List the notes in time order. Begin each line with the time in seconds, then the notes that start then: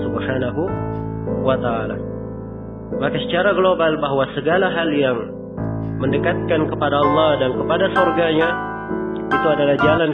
Already playing: G1 G3 A3 D4 A4 B4
0.68 A1 A4
1.27 G3 A3 C4 B4
2.91 G3 A3 C4 B4
4.52 G3 A3 C4 B4
5.57 A1
6.07 F#3 A3 E4 A4
7.03 C5 F#5 A5 C6
7.52 F#3 A3 E4 A4
7.96 G5 C6 E6 G6
8.41 F#5 B5 D6 F#6
8.89 F#3 A3 E4 A4
9.31 G5 C6 E6 G6
9.79 A1 F5 B5 D6 F6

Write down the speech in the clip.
Subhanahu wa taala. Maka secara global bahwa segala hal yang mendekatkan kepada Allah dan kepada surganya itu adalah jalan